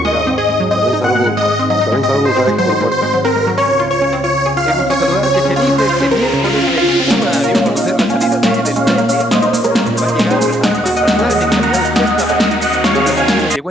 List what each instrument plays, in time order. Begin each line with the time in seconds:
Already playing: analog synth pad D#3
0.05 analog synth pad G#2 C4 G#4, synth pluck G#3, supersaw synth D#5
0.27 synth pluck C4
0.38 synth pluck G#4, supersaw synth D#5
0.49 synth pluck G#3
0.60 synth pluck F#3
0.71 synth pluck C4, supersaw synth D#5
0.93 synth pluck D#4
1.04 synth pluck C4, supersaw synth F#5
1.15 synth pluck A#3
1.26 synth pluck G#3
1.37 synth pluck G#3, supersaw synth D#5
1.59 synth pluck C4
1.70 synth pluck F#3, supersaw synth D#5
1.81 synth pluck D#4, analog synth pad F#4
1.92 synth pluck G#3
2.03 synth pluck C4, supersaw synth D#5
2.14 synth pluck G#3
2.25 supersaw synth C5
2.36 synth pluck C4
2.47 synth pluck G#3
2.58 synth pluck F#3, supersaw synth C5
2.69 synth pluck D#4
2.80 synth pluck G#2
2.92 supersaw synth C5
3.03 synth pluck G#3
3.14 synth pluck F#3
3.25 synth pluck C4, supersaw synth A#4
3.36 synth pluck G#3
3.47 synth pluck F#3
3.58 analog synth pad C#2 C#3 F4, synth pluck C#4, supersaw synth C#5, riser
3.80 synth pluck F4
3.91 synth pluck C#5, supersaw synth C#5
4.02 synth pluck C#4
4.13 synth pluck C4
4.24 synth pluck F4, supersaw synth C#5
4.46 synth pluck G#4
4.57 synth pluck F4, supersaw synth F5
4.68 synth pluck D#4
4.79 synth pluck C#4
4.90 synth pluck C#4, supersaw synth C#5
5.12 synth pluck F4
5.23 synth pluck C4, supersaw synth C#5
5.34 analog synth pad C#4, synth pluck G#4
5.45 synth pluck C#4
5.56 synth pluck F4, supersaw synth C#5
5.67 synth pluck C#4
5.78 supersaw synth C5
5.89 synth pluck F4
6.00 synth pluck C#4
6.11 synth pluck C4, supersaw synth A#4
6.22 synth pluck G#4
6.33 synth pluck C#3
6.44 supersaw synth F4
6.55 synth pluck C#4
6.67 synth pluck C4
6.77 supersaw synth F4, synth pluck F4
6.89 synth pluck C#4
7.00 synth pluck C4
7.10 analog synth pad A#2 A#3 C#4 F4, synth pluck A#3, supersaw synth C#5 F5, snare, closed hi-hat, riser, cabasa
7.22 closed hi-hat
7.33 synth pluck C#4, open hi-hat, cabasa
7.44 synth pluck A#4, supersaw synth C#5 F5, closed hi-hat, cabasa
7.55 synth pluck A#3, snare, closed hi-hat, cabasa
7.66 synth pluck G#3, closed hi-hat
7.76 synth pluck D#4, supersaw synth C#5 F5, open hi-hat, cabasa
7.88 closed hi-hat, cabasa
7.99 synth pluck F4, snare, closed hi-hat, cabasa
8.10 synth pluck C#4, supersaw synth F5 G#5, closed hi-hat
8.21 synth pluck C4, open hi-hat, cabasa
8.32 synth pluck A#3, closed hi-hat, cabasa
8.43 synth pluck A#3, supersaw synth C#5 F5, snare, closed hi-hat, cabasa
8.54 closed hi-hat
8.65 synth pluck D#4, open hi-hat, cabasa
8.76 synth pluck G#3, supersaw synth C#5 F5, closed hi-hat, cabasa
8.87 synth pluck F4, snare, closed hi-hat, cabasa
8.98 synth pluck A#3, closed hi-hat
9.09 synth pluck C#4, supersaw synth C#5 F5, open hi-hat, cabasa
9.20 synth pluck A#3, closed hi-hat, cabasa
9.31 supersaw synth C5 D#5, snare, closed hi-hat, cabasa
9.42 synth pluck D#4, closed hi-hat
9.53 synth pluck A#3, open hi-hat, cabasa
9.64 synth pluck G#3, supersaw synth A#4 C#5, closed hi-hat, cabasa
9.75 synth pluck F4, snare, closed hi-hat, cabasa
9.86 synth pluck A#2, closed hi-hat
9.97 supersaw synth C5 D#5, open hi-hat, cabasa
10.08 synth pluck A#3, closed hi-hat, cabasa
10.19 synth pluck G#3, snare, closed hi-hat, cabasa
10.30 synth pluck D#4, supersaw synth G#4 C5, closed hi-hat
10.41 synth pluck A#3, open hi-hat, cabasa
10.53 synth pluck G#3, closed hi-hat, cabasa
10.63 analog synth pad D#2 D#3 A#3 F#4, synth pluck D#4, supersaw synth D#5 F#5, snare, closed hi-hat, cabasa
10.75 closed hi-hat
10.86 synth pluck F#4, open hi-hat, cabasa
10.96 supersaw synth D#5 F#5, synth pluck D#5, closed hi-hat, cabasa
11.08 synth pluck D#4, snare, closed hi-hat, cabasa
11.19 synth pluck C#4, closed hi-hat
11.30 synth pluck G#4, supersaw synth D#5 F#5, open hi-hat, cabasa
11.41 closed hi-hat, cabasa
11.52 synth pluck A#4, snare, closed hi-hat, cabasa
11.63 synth pluck F#4, supersaw synth F#5 A#5, closed hi-hat
11.74 synth pluck F4, open hi-hat, cabasa
11.85 synth pluck D#4, closed hi-hat, cabasa
11.96 synth pluck D#4, supersaw synth D#5 F#5, snare, closed hi-hat, cabasa
12.07 closed hi-hat
12.18 synth pluck G#4, open hi-hat, cabasa
12.29 synth pluck C#4, supersaw synth D#5 F#5, closed hi-hat, cabasa
12.40 analog synth pad C4, synth pluck A#4, snare, closed hi-hat, cabasa
12.51 synth pluck D#4, closed hi-hat
12.62 synth pluck F#4, supersaw synth D#5 F#5, open hi-hat, cabasa
12.73 synth pluck D#4, closed hi-hat, cabasa
12.84 supersaw synth C#5 F5, snare, closed hi-hat, cabasa
12.95 synth pluck G#4, closed hi-hat
13.06 synth pluck D#4, open hi-hat, cabasa
13.17 synth pluck C#4, supersaw synth F5 G#5, closed hi-hat, cabasa
13.28 synth pluck A#4, snare, closed hi-hat, cabasa
13.39 synth pluck D#3, closed hi-hat
13.50 supersaw synth D#5 C6, open hi-hat, cabasa